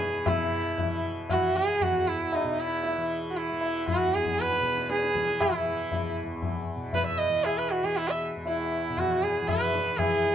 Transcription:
Already playing: tanpura E2 B2 E3, sarangi G#4
0.00 tabla te
0.26 tanpura B2, sarangi E4, tabla na, tabla ge
0.78 tanpura E3, tabla tin, tabla ge
1.29 sarangi F#4, tabla na, tabla ge
1.36 tanpura E3
1.55 sarangi G#4, tabla te
1.81 sarangi F#4, tabla tin, tabla ge
1.91 tanpura E2
2.08 sarangi E4
2.32 sarangi D#4, tabla na
2.44 tanpura B2
2.59 sarangi E4, tabla na
2.84 tabla tin
2.98 tanpura E3
3.30 sarangi F#4
3.35 sarangi E4, tabla tin
3.52 tanpura E3
3.61 tabla na
3.88 sarangi F#4, tabla na, tabla ge
4.07 tanpura E2
4.13 sarangi G#4, tabla te
4.25 tabla ge
4.38 sarangi B4, tabla te
4.51 tabla te
4.61 tanpura B2, tabla ke
4.77 tabla te
4.90 sarangi G#4, tabla te
5.03 tabla te
5.15 tanpura E3, tabla ke
5.29 tabla te
5.41 sarangi E4, tabla na, tabla ge
5.69 tanpura E3
5.92 tabla tin, tabla ge
6.17 tabla na
6.23 tanpura E2
6.42 tabla na, tabla ge
6.76 tanpura B2
6.93 sarangi B4, tabla tin, tabla ge
7.07 sarangi E5
7.18 sarangi D#5
7.29 tanpura E3
7.44 sarangi G#4, tabla na
7.58 sarangi B4
7.72 sarangi F#4
7.83 tanpura E3, sarangi G#4
7.95 sarangi E4, tabla tin
8.09 sarangi E5
8.36 tanpura E2
8.46 sarangi E4, tabla tin
8.72 tabla na
8.90 tanpura B2
8.97 sarangi F#4, tabla na, tabla ge
9.22 sarangi G#4, tabla te
9.42 tanpura E3
9.48 sarangi B4, tabla na, tabla ge
9.74 tabla te
9.96 tanpura E3, sarangi G#4, tabla na, tabla ge
10.24 tabla te

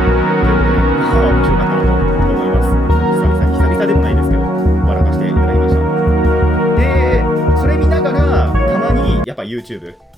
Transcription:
Already playing: analog synth pad D#3 F#3 B3 C#4 F#4, analog synth lead A#4
0.07 analog synth bass B1
0.42 analog synth bass B1
0.60 analog synth bass B1
0.77 analog synth bass B1
1.13 analog synth bass B1
1.30 analog synth bass B1
1.48 analog synth bass F#1
1.83 analog synth bass B1
2.01 analog synth bass F#1
2.19 analog synth bass F#1
2.54 analog synth bass B1
2.71 analog synth bass B1
2.89 analog synth bass D#2, analog synth pad D#3 F#3 A#3 C#4 F#4, analog synth lead A#4
3.24 analog synth bass D#2
3.42 analog synth bass D#2
3.59 analog synth bass D#2, analog synth lead A#4
3.95 analog synth bass D#2
4.13 analog synth bass D#2
4.30 analog synth bass A#1
4.65 analog synth bass D#2
4.83 analog synth bass D#2
5.01 analog synth bass D#2
5.36 analog synth bass D#2, analog synth lead A#4
5.54 analog synth bass D#2
5.71 analog synth bass D#2, analog synth pad D#4
6.07 analog synth bass D#2
6.24 analog synth bass D#2
6.42 analog synth bass D#2
6.77 analog synth bass D#2
6.95 analog synth bass D#2
7.12 analog synth bass A#1
7.48 analog synth bass D#2
7.65 analog synth bass D#2
7.83 analog synth bass D#2
8.18 analog synth bass D#2
8.36 analog synth bass D#2
8.54 analog synth bass A#1, analog synth pad C#3 F3 G#3 A#3 F4, analog synth lead C#5
8.89 analog synth bass A#1
9.07 analog synth bass A#1

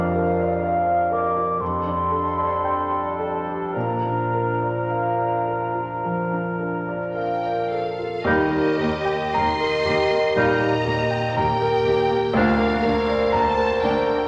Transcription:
Already playing: grand piano F2 D4, bassoon F3, clarinet D4, cor anglais A#4, flute F5
0.15 grand piano A#4
0.40 grand piano D5
0.64 grand piano F5
0.86 grand piano D5
1.12 grand piano A#4, flute D6
1.37 grand piano F4
1.59 grand piano F2, bassoon G3, clarinet D4, cor anglais A4, flute C6
1.87 grand piano D4
2.11 grand piano A4
2.38 grand piano D5
2.64 grand piano G5
2.91 grand piano D5
3.18 grand piano A4, flute A5
3.47 grand piano G4
3.73 grand piano A#2, bassoon F3, cor anglais A#4, flute A#5
4.05 grand piano D4
4.34 grand piano A#4
4.62 grand piano D5
4.89 grand piano F5
5.18 grand piano D5
5.48 grand piano A#4
5.75 grand piano F4
6.05 grand piano F3
6.33 grand piano D4
6.60 grand piano A#4
6.89 grand piano D5
7.13 flute A#4, violin section A#4 G5, grand piano F5
7.43 grand piano D5
7.69 flute A4, violin section A4 F5, grand piano A#4
7.99 grand piano F4
8.24 grand piano D#2, double bass section D#2, cello section D#2, bassoon G3, trombone section G3 A#3, viola section A#3 G4, clarinet D#4, flute G4, french horn section G4, violin section G4 D#5, cor anglais A#4
8.50 grand piano A#3
8.77 cello section D#2, double bass section D#2, grand piano A#4
8.82 viola section A#3 G4
9.05 grand piano G5
9.34 cello section D#2, double bass section D#2, viola section A#3 G4, french horn section D#4, violin section D#5 C6, flute D#5, grand piano A#5
9.60 grand piano A#4
9.85 cello section D#2, double bass section D#2, viola section A#3 G4, grand piano G4
10.10 grand piano A#3
10.35 cello section D#2, double bass section D#2, grand piano A#2, trombone section G3 A#3, bassoon G3, viola section A#3 G4, clarinet D#4, cor anglais A#4, violin section D#5 A#5, flute D#5
10.60 grand piano A#3
10.86 cello section D#2, double bass section D#2, viola section A#3 G4, grand piano A#4
11.11 grand piano G5
11.35 cello section D#2, double bass section D#2, viola section A#3 G4, french horn section G4, violin section A#4 G5, flute A#4, grand piano A#5
11.62 grand piano A#4
11.85 cello section D#2, double bass section D#2, viola section A#3 G4, grand piano G4
12.10 grand piano A#3
12.33 grand piano D2, cello section D2, double bass section D2, trombone section D3 A#3, bassoon F3, viola section A#3 D4, clarinet D4, french horn section A#4, violin section A#4 F5, cor anglais A#4, flute A#4
12.59 grand piano A#3
12.82 cello section D2, double bass section D2, viola section A#3 D4, grand piano A#4, french horn section C5
13.08 grand piano D5
13.33 cello section D2, double bass section D2, viola section A#3 D4, flute C5, violin section C5 A5, grand piano A#5
13.57 grand piano A#4
13.83 cello section D2, double bass section D2, viola section A#3 D4, grand piano D4, violin section A#4 G5, flute A#4
14.08 grand piano A#3

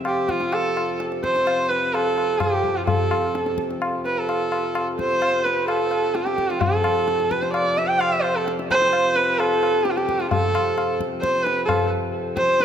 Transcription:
Already playing: harmonium F2 C3
0.05 sarangi G4, tabla na
0.29 sarangi F4, tabla ke
0.41 tabla te
0.52 sarangi A4, tabla na
0.77 tabla na
1.00 tabla te
1.12 tabla te
1.24 sarangi C5, tabla ke
1.36 tabla te
1.47 tabla na
1.70 sarangi B4, tabla te
1.94 sarangi A4, tabla na
2.18 tabla na
2.40 sarangi G4, tabla na, tabla ge
2.64 tabla ge
2.77 sarangi F4
2.87 sarangi A4, tabla tin, tabla ge
3.11 tabla na
3.35 tabla te
3.46 tabla te
3.58 tabla ke
3.71 tabla te
3.82 tabla na
4.05 sarangi B4, tabla te
4.18 sarangi A4
4.29 tabla na
4.52 tabla na
4.75 tabla na
4.99 sarangi C5, tabla ke
5.22 tabla na
5.45 sarangi B4, tabla te
5.68 sarangi A4, tabla na
5.91 tabla na
6.15 sarangi G4, tabla te
6.27 tabla te
6.38 tabla ke
6.50 sarangi F4, tabla te
6.61 harmonium F2 C3, sarangi A4, tabla tin, tabla ge
6.84 tabla na
7.08 tabla te
7.20 tabla te
7.31 sarangi B4, tabla ke
7.42 sarangi C5, tabla te
7.53 sarangi D5, tabla na
7.78 sarangi E5, tabla te
7.89 sarangi G5
8.00 sarangi F5, tabla na
8.12 sarangi E5
8.22 sarangi C5, tabla na
8.36 sarangi A4
8.48 tabla te
8.59 tabla te
8.71 sarangi C5, tabla ke
8.82 tabla te
8.93 tabla na
9.16 sarangi B4, tabla te
9.39 sarangi A4, tabla na
9.63 tabla na
9.85 sarangi G4, tabla te
9.91 sarangi F4
9.97 sarangi G4, tabla te
10.09 tabla ke
10.20 sarangi F4, tabla te
10.31 sarangi A4, tabla tin, tabla ge
10.55 tabla na
10.78 tabla na
11.01 tabla ke
11.22 sarangi C5, tabla ke
11.44 sarangi B4, tabla te
11.66 sarangi A4, tabla na, tabla ge
12.37 sarangi C5, tabla ke
12.60 tabla te

